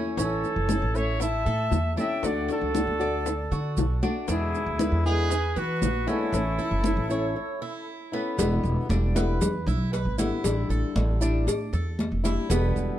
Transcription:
Already playing: A3 C#4 E4
0.17 A1 E3 A3 C#4 E4 A4 C#5, high bongo, high conga, maracas
0.43 high bongo, high conga, maracas
0.56 F#1
0.69 E3 A3 C#4 E4 A4, high bongo, high conga, maracas
0.82 A1
0.94 A3 C#4 E4 C#5 E5, high conga, maracas
1.20 E4 E5 A5, muted nylon-string guitar stroke, high bongo, high conga, maracas
1.46 A2 A4, high bongo, high conga, maracas
1.71 E2, high bongo, low bongo, high conga, maracas
1.96 A3 C#4 D4 E4 E5 G5, high bongo, high conga, maracas
2.23 D2 D3 A3 D4 F#4 D5 F#5, high bongo, high conga, maracas
2.48 F#4 A4 D5, high bongo, high conga, maracas
2.62 C#2
2.74 D3 A3 D4 F#4, high bongo, high conga, maracas
2.87 D2
2.99 A3 D4 F#4 D5, high conga, maracas
3.25 muted nylon-string guitar stroke, high bongo, high conga, maracas
3.51 D3 F#4, high bongo, high conga, maracas
3.77 B1, high bongo, low bongo, high conga, maracas
4.03 A3 D4 F#4, high bongo, high conga, maracas
4.28 E2 B2 D3 G#3 B3 D4 E4 G#4, high bongo, high conga, maracas
4.54 high bongo, high conga, maracas
4.66 D2
4.79 D3 G#3 B3 E4 B4, high bongo, high conga, maracas
4.92 E2
5.04 D3 G#3 B3 E4 G#4 B4, high conga, maracas
5.30 G#4, muted nylon-string guitar stroke, high bongo, high conga, maracas
5.56 E3 F#4 B4, high bongo, high conga, maracas
5.82 A#1, high bongo, low bongo, high conga, maracas
6.07 D3 G#3 B3 C#4 E4 A4, high bongo, high conga, maracas
6.33 A1 E3 A3 C#4 E4, high bongo, high conga, maracas
6.59 E4, high bongo, high conga, maracas
6.71 F#1
6.84 E3 A3 C#4 E4, high bongo, high conga, maracas
6.97 A1
7.09 A3 C#4 E4 C#5, high conga, maracas
7.36 muted nylon-string guitar stroke
7.62 E4
8.12 A3 B3 C#4 E4
8.37 E1 B2 D3 G3 B3 E4, cowbell, high conga, maracas
8.64 E1, high conga, maracas
8.89 E1 D3 G3 B3 D4 E4, cowbell, high conga, maracas
9.15 D3 G3 B3 E4 B4, cowbell, high conga, maracas
9.41 E2, muted nylon-string guitar stroke, cowbell, high conga, low conga, maracas
9.67 B1 E4, high conga, low conga, maracas
9.93 B4, cowbell, high conga, maracas
10.05 G#1
10.18 D3 G3 B3 E4, cowbell, high conga, maracas
10.44 A1 D3 G3 D4 E4, cowbell, high conga, maracas
10.69 A1 A4, high conga, maracas
10.96 A1 D3 G3 D4 E4, cowbell, high conga, maracas
11.21 G3 D4 E4, high conga, maracas
11.47 A2, muted nylon-string guitar stroke, cowbell, high conga, maracas
11.73 E2 A4, high conga, maracas
11.99 cowbell, high conga, maracas
12.12 F1
12.24 G3 D4 E4, cowbell, high conga, maracas
12.49 E1 B2 D3 G3 B3 E4, cowbell, maracas
12.76 E1, high conga, maracas

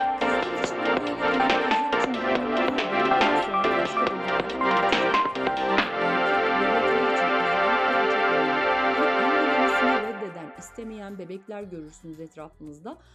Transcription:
Already playing: A#3 C4 D4
0.00 G5
0.21 A#1 C4 A4 A#4 D5 F5, closed hi-hat
0.42 A#1 C4 A4 A#4 D5 F5, kick, open hi-hat
0.64 A#1 C4 A4 A#4 D5 F5, kick, closed hi-hat
0.85 closed hi-hat
0.97 A#1 C4 A4 A#4 D5 F5, kick
1.07 closed hi-hat
1.28 closed hi-hat
1.34 closed hi-hat
1.40 A#1 C4 A4 A#4 D5 F5 G5
1.50 A#1 C4 A4 A#4 D5 G5, snare, closed hi-hat
1.71 A5, snare, closed hi-hat
1.92 A#1 C4 A4 A#4 D5 F5, closed hi-hat
2.04 kick
2.14 D2 D3 C4 F4 G4 D5 E5, open hi-hat
2.35 D2 C4 F4 G4 D5 E5, kick, closed hi-hat
2.57 closed hi-hat
2.68 D2 C4 F4 G4 D5 E5, kick
2.78 snare, closed hi-hat
3.00 closed hi-hat
3.05 closed hi-hat
3.11 D2 C4 F4 G4 D5 E5 G5
3.21 D2 C4 F4 G4 D5 F5 A5, snare, closed hi-hat
3.32 A5
3.42 closed hi-hat
3.54 D6
3.64 D2 C4 F4 G4 D5 E5, closed hi-hat
3.85 D2 C4 F4 G4 D5 E5, kick, open hi-hat
3.97 D6
4.07 C2 C3 A#3 C4 D4 G4 A#4 D5 F5, kick, closed hi-hat
4.28 closed hi-hat
4.40 C2 C4 G4 A#4 D5 F5, kick
4.50 closed hi-hat
4.61 C6
4.71 C6, closed hi-hat
4.77 closed hi-hat
4.82 C2 C4 G4 A#4 D5 F5
4.92 C2 C4 G4 A#4 D5 G5, snare, closed hi-hat
5.14 C6, snare, closed hi-hat
5.25 C6, kick
5.35 C2 C4 G4 A#4 D5 F5, closed hi-hat
5.47 G5, kick
5.57 C2 C4 G4 A#4 D5 A5, open hi-hat
5.78 F1 F3 C4 D4 G4 A4 D5 F5, kick, snare, clap

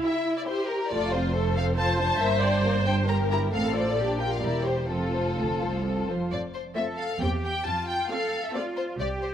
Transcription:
Already playing: E4
0.05 E4 G4 E5
0.38 D5
0.48 E4 G4 C5
0.69 A#4
0.91 F1 F2 A3 F4 A4 D5
1.13 C4 C5
1.35 A3 A4
1.56 C4 C5 F5
1.78 F4 A4 C5 A5
1.99 D4 F4 A5
2.22 G1 G2 A#3 A#4 E5
2.43 D4 G4 D5
2.65 A#3 A#4
2.87 D4 G4 G5
3.08 G4 A#4 A#5
3.31 E4 G4 A#5
3.53 A1 A2 C4 A4 F5
3.75 F4 C5 D5
3.97 A#1 A#2 D4 G4
4.20 F4 A#4 G5
4.33 F5
4.43 E1 E2 E4 G4 A#4 D5
4.66 G4 C5
4.90 F1 F2 C4 F4 A4
5.14 F4 C5
5.38 D2 C4 A4
5.61 C2 F4 C5
5.85 C4 A4
6.09 F2 F4 C5
6.31 F2 D5
6.54 C5
6.76 A3 C4 F4 A4 C5 E5
6.99 F5
7.22 E2 A#3 C4 G4 C5 G5
7.45 G5
7.67 F2 F4 A5
7.89 G5
8.10 A3 C4 F4 A4 C5 F5
8.45 E5
8.54 A3 C4 F4 C5 D5
8.77 C5
8.99 C2 G4 D5
9.22 C5

